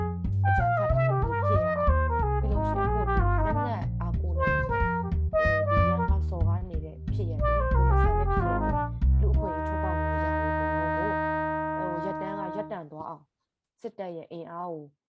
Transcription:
Already playing: upright bass F2, muted trumpet G#4
0.24 upright bass G2
0.45 muted trumpet G5
0.57 upright bass A#2, muted trumpet F5
0.78 muted trumpet D#5
0.89 upright bass C3, muted trumpet E5
1.10 muted trumpet G4
1.22 upright bass G2, muted trumpet A#4
1.43 muted trumpet D5
1.54 upright bass F2, muted trumpet D#5
1.76 muted trumpet D5
1.87 upright bass D#2, muted trumpet C5
2.09 muted trumpet A#4
2.19 upright bass C2, muted trumpet G#4
2.41 muted trumpet C4
2.52 upright bass G#1, muted trumpet D#4
2.75 muted trumpet G4
2.84 upright bass A#1, muted trumpet G#4
3.06 muted trumpet G4
3.17 upright bass G1, muted trumpet F4
3.38 muted trumpet D#4
3.50 upright bass G#1, muted trumpet D4
3.82 upright bass A#1
4.14 upright bass D#2
4.37 muted trumpet C5
4.47 upright bass D2
4.58 upright bass A#1
4.69 upright bass G1, muted trumpet A#4
4.80 upright bass F2
5.03 muted trumpet G4
5.11 upright bass D#2
5.32 muted trumpet D#5, muted upright bass stroke
5.45 upright bass G2
5.66 muted trumpet D5
5.77 upright bass F2
5.98 muted trumpet A#4
6.08 upright bass D#2
6.40 upright bass G2
6.61 muted upright bass stroke
6.73 upright bass D#2
7.08 upright bass G#1
7.39 upright bass A#1, muted trumpet D5
7.60 muted trumpet C5
7.71 upright bass C2, muted trumpet A#4
7.91 muted trumpet G4
8.04 upright bass F1, muted trumpet G#4
8.26 muted trumpet G4
8.37 upright bass G#1, muted trumpet F4
8.60 muted trumpet D#4
8.69 upright bass A#1, muted trumpet D4
9.01 upright bass C2
9.34 upright bass D#2, muted trumpet D#4

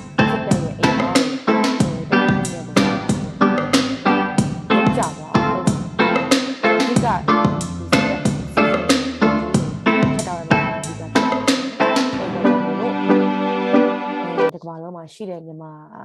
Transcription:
0.18 sub bass G1, synth stab A3 C4 E4 A4, clean electric guitar A3 C4 E4 A4, kick
0.51 sub bass A1, kick, closed hi-hat
0.83 synth stab A3 C4 E4 C5, clean electric guitar A3 C4 E4 A4, kick, snare
1.00 sub bass A1, cross-stick
1.15 cross-stick, snare, closed hi-hat
1.47 synth stab A3 C4 E4 A4, clean electric guitar A3 C4 E4 A4
1.64 snare
1.80 sub bass G1, kick, closed hi-hat
2.12 synth stab G3 B3 D4 G4, clean electric guitar G3 B3 D4 G4
2.29 sub bass B1, kick
2.45 closed hi-hat
2.76 sub bass A1, synth stab G3 B3 D4 F4, clean electric guitar G3 B3 D4 G4, kick, cross-stick, snare
3.09 sub bass G1, kick, closed hi-hat
3.41 synth stab G3 B3 D4 G4, clean electric guitar G3 B3 D4 G4
3.57 sub bass A1, muted clean electric guitar stroke, cross-stick
3.73 cross-stick, snare, closed hi-hat
4.05 sub bass G1, synth stab G3 B3 D4 G4, clean electric guitar G3 B3 D4 G4
4.38 sub bass F1, kick, closed hi-hat
4.70 synth stab A3 C4 F4 A4, clean electric guitar A3 C4 F4 A4
4.87 sub bass E1, kick
5.03 closed hi-hat
5.34 sub bass E1, synth stab A3 C4 F4 A4, clean electric guitar A3 C4 F4 A4, kick
5.67 sub bass F1, kick, closed hi-hat
5.99 synth stab A3 C4 F4 B4, clean electric guitar A3 C4 F4 A4
6.16 sub bass F1, cross-stick
6.31 cross-stick, snare, closed hi-hat
6.63 synth stab A3 C4 F4 A4, clean electric guitar A3 C4 F4 A4
6.80 snare
6.96 sub bass D2, kick, closed hi-hat
7.28 synth stab A3 D4 F4 A4, clean electric guitar A3 D4 F4 A4
7.45 sub bass F2, kick
7.61 closed hi-hat
7.92 sub bass D2, synth stab A3 D4 F4 C5, clean electric guitar A3 D4 F4 A4, kick, cross-stick, snare
8.25 sub bass D2, kick, closed hi-hat
8.57 synth stab A3 D4 F4 A4, clean electric guitar A3 D4 F4 A4
8.73 sub bass E2, muted clean electric guitar stroke, cross-stick
8.89 cross-stick, snare, closed hi-hat
9.21 sub bass D2, synth stab A3 D4 F4 A4, clean electric guitar A3 D4 F4 A4
9.54 sub bass A1, kick, closed hi-hat
9.86 synth stab A3 C4 E4 A4, clean electric guitar A3 C4 E4 A4
10.03 sub bass G1, kick
10.19 closed hi-hat
10.50 sub bass G1, synth stab A3 C4 E4 A4, clean electric guitar A3 C4 E4 A4, kick
10.83 sub bass A1, closed hi-hat
11.15 synth stab A3 C4 E4 A4, clean electric guitar A3 C4 E4 A4, snare
11.32 sub bass A1, cross-stick
11.48 cross-stick, snare, closed hi-hat
11.79 synth stab A3 C4 E4 C5, clean electric guitar A3 C4 E4 A4
11.96 snare
12.12 string section G3 B3 D4, impact
12.44 synth stab G3 B3 D4 G4 B4
13.09 synth stab G3 B3 D4 G4 B4
13.73 synth stab G3 B3 D4 G4 B4
14.37 synth stab G4 B4

